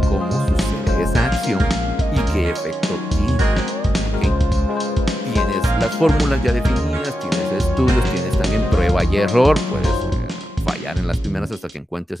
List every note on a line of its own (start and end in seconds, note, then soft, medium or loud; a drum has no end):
0.00 0.17 C#2 loud
0.00 1.13 C#3 medium
0.00 0.11 G#3 medium
0.00 2.24 G#3 medium
0.00 0.11 C#4 medium
0.00 0.11 F4 medium
0.00 1.13 F4 medium
0.00 0.12 C5 medium
0.00 1.13 C5 medium
0.00 kick medium
0.00 tambourine medium
0.20 0.77 G#3 medium
0.20 0.78 C#4 medium
0.20 0.78 F4 medium
0.20 0.78 G#4 loud
0.31 0.44 C#3 loud
0.31 tambourine medium
0.48 0.57 C#2 loud
0.48 kick loud
0.59 0.72 G#1 loud
0.59 snare loud
0.59 tambourine medium
0.87 1.00 F#1 medium
0.87 1.15 G#3 loud
0.87 1.15 C#4 medium
0.87 1.16 F4 medium
0.87 1.16 C5 loud
0.87 kick medium
0.87 tambourine medium
1.05 1.13 F1 loud
1.15 1.36 A#1 loud
1.15 2.26 A#3 medium
1.15 1.34 A#3 loud
1.15 1.34 C#4 loud
1.15 3.37 C#4 medium
1.15 1.34 F4 medium
1.15 1.34 G#4 medium
1.15 1.34 A#4 loud
1.15 2.02 F5 loud
1.15 kick loud
1.15 closed hi-hat medium
1.15 tambourine medium
1.32 snare medium
1.43 2.01 G#3 medium
1.43 1.51 C4 medium
1.43 2.02 F4 medium
1.43 2.02 A#4 medium
1.43 closed hi-hat medium
1.43 tambourine medium
1.50 2.05 C#4 medium
1.60 1.69 C#2 medium
1.60 1.74 A#3 medium
1.60 1.73 C#4 medium
1.60 1.73 F4 medium
1.60 1.74 G#4 medium
1.60 1.74 A#4 medium
1.60 kick loud
1.60 closed hi-hat medium
1.71 1.92 A#1 medium
1.71 snare loud
1.71 closed hi-hat medium
1.71 tambourine loud
1.99 2.59 D#5 loud
1.99 kick loud
1.99 closed hi-hat medium
2.16 2.25 A#1 medium
2.16 2.27 G#3 medium
2.16 2.30 A#3 medium
2.16 2.29 C#4 medium
2.16 2.28 C#4 medium
2.16 2.30 F4 medium
2.16 2.28 F4 medium
2.16 2.30 G#4 medium
2.16 2.30 A#4 medium
2.16 2.28 A#4 medium
2.16 kick loud
2.16 closed hi-hat medium
2.27 2.49 D#2 loud
2.27 3.38 D#3 medium
2.27 3.38 F#3 medium
2.27 3.38 F4 medium
2.27 closed hi-hat medium
2.27 tambourine medium
2.44 2.58 C#4 medium
2.44 2.58 D#4 medium
2.44 2.58 F4 medium
2.44 2.58 F#4 medium
2.44 2.58 C#5 medium
2.55 3.12 C#5 medium
2.55 closed hi-hat medium
2.55 tambourine medium
2.73 closed hi-hat medium
2.83 3.32 F#3 medium
2.83 3.32 D#4 medium
2.83 3.32 F4 medium
2.83 3.32 C#5 medium
2.83 snare loud
2.83 closed hi-hat medium
2.83 tambourine medium
3.11 3.25 D#2 medium
3.11 3.42 C#5 loud
3.11 kick medium
3.11 closed hi-hat medium
3.11 tambourine medium
3.28 3.37 D#2 loud
3.28 closed hi-hat medium
3.39 3.61 G#1 loud
3.39 3.98 G#3 medium
3.39 6.73 G#3 medium
3.39 3.66 A#3 loud
3.39 3.66 C4 loud
3.39 3.98 C4 medium
3.39 4.23 C4 medium
3.39 3.66 F#4 medium
3.39 3.98 F#4 medium
3.39 4.23 F#4 medium
3.39 3.66 G#4 loud
3.39 3.66 A#4 loud
3.39 3.98 A#4 loud
3.39 3.59 D#5 loud
3.39 kick loud
3.39 closed hi-hat medium
3.39 tambourine medium
3.57 3.70 C5 medium
3.57 snare medium
3.68 4.24 D#5 medium
3.68 closed hi-hat medium
3.68 tambourine medium
3.84 3.93 F#1 medium
3.84 kick loud
3.84 closed hi-hat soft
3.95 4.17 G#1 loud
3.95 snare loud
3.95 closed hi-hat medium
3.95 tambourine medium
4.13 4.23 G#3 medium
4.13 4.24 C4 medium
4.13 4.24 F#4 medium
4.13 4.24 A#4 medium
4.24 4.66 C#2 medium
4.24 5.62 C#3 medium
4.24 4.60 G#3 medium
4.24 4.60 C#4 medium
4.24 5.63 F4 medium
4.24 4.60 F4 medium
4.24 5.63 C5 medium
4.24 4.60 C5 medium
4.24 kick loud
4.24 closed hi-hat medium
4.41 kick medium
4.41 closed hi-hat medium
4.52 kick loud
4.52 closed hi-hat medium
4.52 tambourine medium
4.69 5.26 G#3 loud
4.69 5.27 C#4 medium
4.69 5.27 F4 medium
4.69 4.75 B4 medium
4.77 5.30 C5 medium
4.77 closed hi-hat medium
4.77 tambourine medium
4.96 kick loud
4.96 closed hi-hat medium
5.07 snare loud
5.07 closed hi-hat medium
5.07 tambourine loud
5.35 5.64 G#3 loud
5.35 5.64 C#4 medium
5.35 5.64 F4 loud
5.35 5.65 C5 loud
5.35 kick medium
5.35 closed hi-hat medium
5.35 tambourine medium
5.52 closed hi-hat medium
5.64 5.85 A#1 loud
5.64 5.83 A#3 loud
5.64 6.75 A#3 medium
5.64 5.82 C#4 loud
5.64 7.86 C#4 medium
5.64 5.82 F4 medium
5.64 5.82 G#4 medium
5.64 5.83 A#4 loud
5.64 6.17 F5 loud
5.64 kick loud
5.64 closed hi-hat medium
5.64 tambourine medium
5.81 snare medium
5.92 6.50 G#3 medium
5.92 6.50 C#4 medium
5.92 6.50 F4 medium
5.92 6.50 A#4 medium
5.92 closed hi-hat medium
5.92 tambourine medium
6.09 6.17 C#2 medium
6.09 6.23 A#3 medium
6.09 6.22 C#4 medium
6.09 6.22 F4 medium
6.09 6.22 G#4 medium
6.09 6.23 A#4 medium
6.09 kick loud
6.09 closed hi-hat medium
6.20 6.41 A#1 loud
6.20 snare loud
6.20 closed hi-hat medium
6.20 tambourine loud
6.48 7.01 D#5 loud
6.48 kick loud
6.48 closed hi-hat medium
6.64 6.73 A#1 loud
6.64 6.76 G#3 medium
6.64 6.78 A#3 medium
6.64 6.78 C#4 medium
6.64 6.76 C#4 medium
6.64 6.78 F4 medium
6.64 6.76 F4 medium
6.64 6.78 G#4 medium
6.64 6.78 A#4 medium
6.64 6.77 A#4 medium
6.64 kick medium
6.64 closed hi-hat medium
6.76 6.97 D#2 loud
6.76 7.87 D#3 medium
6.76 10.09 F#3 medium
6.76 7.87 F4 medium
6.76 closed hi-hat medium
6.76 tambourine medium
6.92 7.06 C#4 medium
6.92 7.06 D#4 medium
6.92 7.06 F4 medium
6.92 7.06 F#4 medium
6.92 7.06 C#5 medium
7.05 7.57 C#5 medium
7.05 closed hi-hat medium
7.05 tambourine medium
7.21 closed hi-hat medium
7.32 7.81 F#3 medium
7.32 7.81 D#4 medium
7.32 7.81 F4 medium
7.32 7.81 C#5 medium
7.32 snare loud
7.32 closed hi-hat medium
7.32 tambourine loud
7.60 7.73 D#2 medium
7.60 7.90 C#5 loud
7.60 kick medium
7.60 closed hi-hat medium
7.60 tambourine medium
7.77 7.86 D#2 medium
7.77 closed hi-hat medium
7.87 8.09 G#1 loud
7.87 8.46 C3 medium
7.87 8.72 C3 medium
7.87 8.46 G#3 medium
7.87 8.72 G#3 medium
7.87 8.14 C4 loud
7.87 8.14 F#4 loud
7.87 8.47 F#4 medium
7.87 8.14 G#4 medium
7.87 8.14 A#4 loud
7.87 8.47 A#4 loud
7.87 8.14 C5 loud
7.87 8.08 C5 loud
7.87 kick loud
7.87 closed hi-hat medium
7.87 tambourine medium
8.05 8.45 C#5 loud
8.05 snare medium
8.16 closed hi-hat medium
8.16 tambourine medium
8.33 8.42 F#1 medium
8.33 kick loud
8.33 closed hi-hat medium
8.44 8.65 G#1 loud
8.44 8.75 D#5 loud
8.44 snare loud
8.44 closed hi-hat medium
8.44 tambourine loud
8.61 8.72 G#3 medium
8.61 8.72 C4 medium
8.61 8.73 F#4 medium
8.61 8.73 C5 medium
8.72 9.15 D#2 loud
8.72 10.11 D#3 medium
8.72 9.08 F#3 medium
8.72 10.11 C#4 medium
8.72 9.08 D#4 medium
8.72 10.11 F4 medium
8.72 9.08 F4 medium
8.72 9.09 C#5 medium
8.72 8.97 F5 loud
8.72 kick loud
8.72 open hi-hat medium
8.89 kick medium
8.89 closed hi-hat medium
8.96 9.03 D5 medium
9.00 9.57 D#5 loud
9.00 kick medium
9.00 closed hi-hat medium
9.00 tambourine medium
9.17 9.75 F#3 medium
9.17 9.75 D#4 medium
9.17 9.75 F4 medium
9.17 9.75 C#5 medium
9.28 closed hi-hat medium
9.28 tambourine medium
9.45 kick loud
9.45 closed hi-hat medium
9.56 snare loud
9.56 closed hi-hat medium
9.56 tambourine loud
9.73 9.82 F1 medium
9.84 9.97 F#1 medium
9.84 10.12 F#3 loud
9.84 10.12 D#4 medium
9.84 10.13 F4 medium
9.84 10.13 C5 loud
9.84 kick loud
9.84 open hi-hat medium
9.84 tambourine medium
10.01 10.10 F1 medium
10.01 closed hi-hat medium
10.12 10.25 A#1 loud
10.12 10.31 C#4 loud
10.12 10.31 F4 medium
10.12 10.31 G#4 medium
10.12 10.31 A#4 medium
10.12 10.31 C#5 loud
10.12 kick medium
10.12 closed hi-hat medium
10.30 snare medium
10.41 closed hi-hat medium
10.57 10.66 G#1 medium
10.57 10.71 C#4 medium
10.57 10.71 F4 medium
10.57 10.71 G#4 medium
10.57 10.71 A#4 medium
10.57 10.71 C#5 medium
10.57 kick medium
10.57 closed hi-hat soft
10.68 snare loud
10.68 closed hi-hat medium
10.96 11.18 A#1 medium
10.96 kick medium
10.96 closed hi-hat medium
11.13 11.27 C#4 medium
11.13 11.26 F4 medium
11.13 11.27 G#4 medium
11.13 11.27 A#4 medium
11.13 11.27 C#5 medium
11.13 kick medium
11.13 closed hi-hat medium
11.24 11.46 D#2 loud
11.24 closed hi-hat medium
11.41 11.55 C#4 medium
11.41 11.55 D#4 medium
11.41 11.55 F4 medium
11.41 11.55 F#4 medium
11.41 11.55 C#5 medium
11.53 closed hi-hat medium
11.69 closed hi-hat medium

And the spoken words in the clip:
cómo sucede esa acción y qué efecto tiene. ¿Ok? Tienes las fórmulas ya definidas, tienes estudios, tienes también prueba y error, puedes eh, fallar en las primeras hasta que encuentres